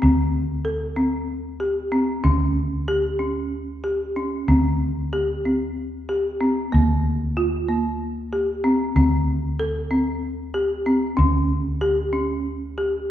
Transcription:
0.02 D2 C4
0.65 A4
0.96 C4
1.60 G4
1.92 C4
2.24 D2 C#4
2.88 G4
3.19 C#4
3.84 G4
4.16 C#4
4.48 D2 C4
5.13 G4
5.45 C4
6.09 G4
6.41 C4
6.72 D2 A#3
7.37 F4
7.68 A#3
8.33 G4
8.64 C4
8.96 D2 C4
9.60 A4
9.91 C4
10.54 G4
10.86 C4
11.17 D2 C#4
11.81 G4
12.13 C#4
12.78 G4

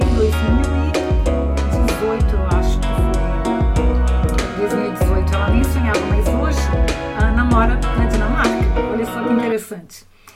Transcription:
0.01 D#2 D#3 C#4 D#4 F#4 A#4 D#5, kick, closed hi-hat, crash
0.32 C#4 D#4 A#4, closed hi-hat
0.48 D#2 C#4 D#4 F#4, kick
0.64 closed hi-hat
0.94 C#4 D#4 F#4, finger snap, snare, closed hi-hat
1.11 kick
1.26 C#2 C#3 B3 C#4 E4 G#4 B4 E5, closed hi-hat
1.57 B3, snare, closed hi-hat
1.73 B3 C#4 E4, kick
1.88 C#4, finger snap, snare, closed hi-hat
2.20 C#2, kick, closed hi-hat
2.51 F#1 F#2 A#3 E4 F#4 A#4 C#5 F#5, kick, closed hi-hat
2.82 E3 A#3 E4, closed hi-hat
2.98 F#1 A#3 E4 F#4, kick
3.14 closed hi-hat
3.45 A#3 E4 F#4, closed hi-hat
3.61 kick
3.76 B1 B2 B3 D#4 A#4 D#5, kick, closed hi-hat
4.07 F#3, closed hi-hat
4.23 A#1 B3 D#4 A#4, kick
4.38 A#3, finger snap, snare, closed hi-hat
4.70 B3 D#4 A#4, closed hi-hat
5.01 D#2 D#3 C#4 D#4 F#4 C#5, kick, closed hi-hat
5.33 C#4 D#4 A#4, closed hi-hat
5.48 D#2 C#4 D#4 F#4, kick
5.64 closed hi-hat
5.94 C#4 D#4 F#4, finger snap, snare, closed hi-hat
6.11 kick
6.26 C#2 C#3 B3 C#4 E4 B4 C#5 G#5, closed hi-hat
6.57 B3, snare, closed hi-hat
6.73 B3 C#4 E4, kick
6.88 C#4, finger snap, snare, closed hi-hat
7.20 C#2, kick, closed hi-hat
7.51 F#1 F#2 A#3 E4 F#4 A#4 C#5 F#5, kick, closed hi-hat
7.82 E3 A#3 E4, closed hi-hat
7.98 F#1 A#3 E4 F#4, kick
8.14 snare, closed hi-hat
8.44 A#3 E4 F#4, finger snap, snare, closed hi-hat
8.61 kick
8.76 B2 B3 D#4 A#4 D#5
9.08 F#3
9.23 B3 D#4 A#4
9.39 A#3

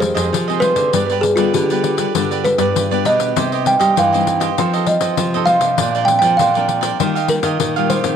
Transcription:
Already playing: F2
0.00 D#3 G#3 C4 C5, muted cavaquinho stroke, pandeiro
0.14 F2 G#4 C5 D#5, pandeiro
0.32 C3 F3, pandeiro
0.48 D#3 G#3 C4 G#4 C5 D#5, pandeiro
0.60 F4 G#4 B4 C5 D#5, pandeiro
0.76 D3, pandeiro
0.93 G2 G3 B3 D4 G4 B4 D5, pandeiro
1.10 G4 B4 D5, pandeiro
1.21 G#4, muted cavaquinho stroke, pandeiro
1.36 D3 G3 B3 D4 F4 G4 B4 D5, pandeiro
1.54 D3 D4 G4 B4 D5, pandeiro
1.70 G3 B3 D4 G4 B4 D5, pandeiro
1.84 pandeiro
1.97 G3 B3 D4 G4 B4 D5, pandeiro
2.15 G2 D3 G3 B3 D4 G4 B4 D5, pandeiro
2.31 G4 B4 D5, pandeiro
2.44 B4, muted cavaquinho stroke, pandeiro
2.58 G2 G3 B3 D4 G4 B4 D5, pandeiro
2.76 G2 D3, pandeiro
2.91 G3 B3 D4 G4 B4 D5, pandeiro
3.05 B2 D4 G4 B4 D5 D#5, pandeiro
3.20 pandeiro
3.36 C3 G3 C4 D#4 G4 C5 D#5, pandeiro
3.52 G4 C5 D#5, pandeiro
3.65 G3 C4 D#4 G5, muted cavaquinho stroke, pandeiro
3.79 G3 G4 C5 D#5 G5, pandeiro
3.96 G2 E3 D#4 G4 C5 D#5 F5, pandeiro
4.13 G3 C4 D#4 G4 C5 D#5, pandeiro
4.27 pandeiro
4.40 G4 C5 D#5, pandeiro
4.58 F3 C4 D#4 F4 A4 C5 D#5, pandeiro
4.73 A4 C5 D#5, pandeiro
4.87 C4 D#4 A4 D#5, muted cavaquinho stroke, pandeiro
5.01 F3 A4 C5 D#5, pandeiro
5.17 C3 F3, pandeiro
5.34 C4 D#4 A4 C5 D#5, pandeiro
5.46 F4 A4 C5 D#5 F5, pandeiro
5.61 C3 F3 C4 D4, pandeiro
5.78 A#2 D4 A#4 C5 D5, pandeiro
5.95 A#4 C5 D5, pandeiro
6.05 F3 C4 G5, muted cavaquinho stroke, pandeiro
6.09 D4
6.19 F3 D5 G5, pandeiro
6.24 A#4 C5
6.37 A#2 F3 D4 A#4 C5 D5 F5, pandeiro
6.54 F3 C4 D4 A#4 C5 D5, pandeiro
6.69 pandeiro
6.81 A#4 C5 D5, pandeiro
6.99 D#3 G3 A#3 F4 G4 D#5 F5, pandeiro
7.15 G4 D#5 F5, pandeiro
7.28 G3 A#3 F4 A#4, muted cavaquinho stroke, pandeiro
7.43 D#3 G4 D#5 F5, pandeiro
7.60 A#2 D#3, pandeiro
7.76 G3 A#3 F4 G4 D#5 F5, pandeiro
7.90 F4 G4 C5 D#5 F5, pandeiro
8.04 D#3 F3 C4 D#4, pandeiro

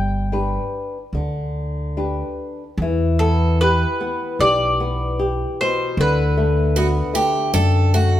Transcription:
Already playing: G1 G3 G5
0.32 D4 G4 B4
1.13 D2 D3
1.97 D4 G4 B4
2.77 E2
2.82 E3
3.19 B3 A4
3.61 G4 B4
4.00 B3
4.39 B1 G4 D5
4.80 B3
5.19 G4
5.61 B2 C5
5.97 D2 D3 B4
6.37 A3
6.76 B3 F#4
7.14 A3 G4
7.53 F#2 D4 A4
7.94 A3 F#4

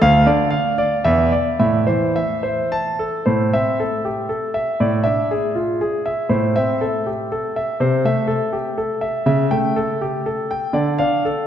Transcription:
0.01 D2 F5
0.26 D3 D5
0.50 F5
0.78 D5
1.04 E2 E5
1.32 D5
1.59 A2 E5
1.87 E3 C5
2.16 E5
2.43 C5
2.72 A5
2.99 A4
3.26 A2 C5
3.53 C4 E5
3.80 A4
4.05 G4
4.29 A4
4.54 E5
4.80 A2 D5
5.04 D4 E5
5.31 G#4
5.55 F4
5.81 G#4
6.06 E5
6.29 A2 C5
6.56 C4 E5
6.81 A4
7.06 G4
7.32 A4
7.56 E5
7.80 C3 C5
8.05 A3 E5
8.28 A4
8.53 G4
8.78 A4
9.01 E5
9.26 C#3 E5
9.51 A3 G5
9.76 A4
10.01 G4
10.26 A4
10.51 G5
10.73 D3 D5
10.98 D4 F5
11.25 A4

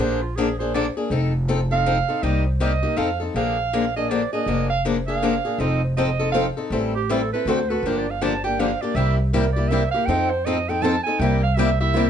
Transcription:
Already playing: A#1
0.00 D3 F3 A#3 D4 G#4 C5
0.22 F4
0.36 D3 F3 A#3 D4 G#4
0.59 A#3 D4 G#4 C5
0.74 D3 F3 A#3 D4 G#4 D5
0.97 A#3 D4 G#4
1.10 F1 F3 C4 D#4 A4
1.48 F3 C4 D#4 A4
1.71 C4 D#4 A4 F5
1.86 F3 C4 D#4 A4
2.09 C4 D#4 A4
2.23 C2 C3 G3 A#3 D#4 G4 D#5
2.46 C5
2.60 C3 G3 A#3 D#4 G4 D#5
2.83 A#3 D#4 G4
2.97 F2 F3 C4 D#4 A4 F5
3.20 C4 D#4 A4
3.34 A#1 D3 F3 A#3 D4 G#4 F5
3.73 D3 F3 A#3 D4 G#4
3.96 A#3 D4 G#4 D#5
4.09 D3 F3 A#3 D4 G#4 D5
4.33 A#3 D4 G#4 D#5
4.46 F1 D3 F3 A#3 D4 G#4
4.70 F5
4.85 D3 F3 A#3 D4 G#4
5.07 A#3 D4 G#4 F5
5.22 D3 F3 A#3 D4 G#4
5.45 A#3 D4 G#4
5.58 F1 F3 C4 D#4 A4 D#5
5.84 C5
5.97 F3 C4 D#4 A4 D#5
6.19 C4 D#4 A4
6.32 F3 C4 D#4 A4 F5
6.57 C4 D#4 A4
6.70 A1 E3 G3 C4 E4 A4
6.95 G4
7.09 E3 G3 C4 E4 A4
7.33 C4 E4 A4 B4
7.45 D2 D3 A3 C4 F#4 A4 C5
7.69 C4 F#4 A4 B4
7.83 G1 D3 F3 A#3 D4
7.87 G4 A#4
7.98 D5
8.11 F5
8.21 D3 F3 A#3 D4 G4 A5
8.44 A#3 D4 G4 G5
8.59 D3 F3 A#3 D4 G4 F5
8.81 A#3 D4 G4 D5
8.95 C2 C3 G3 A#3 E4 G4 E5
9.18 G4
9.33 C3 G3 A#3 E4 G4 A#4
9.53 G4 D5
9.57 A#3 E4
9.68 C3 G3 A#3 E5
9.72 E4 G4
9.91 G4 F5
9.95 A#3 E4
10.06 F2 F3 C4 D#4 A4 G5
10.30 C5
10.45 F3 C4 D#4 A4 D#5
10.69 C4 D#4 A4 G5
10.82 F3 C4 D#4 A4 A5
11.04 A4 G#5
11.08 C4 D#4
11.19 C2 C3 G3 A#3 E4 G4 G5
11.43 F5
11.56 C3 G3 A#3 E4 G4 E5
11.80 A#3 E4 G4 E5
11.96 C3 G3 A#3 E4 G4

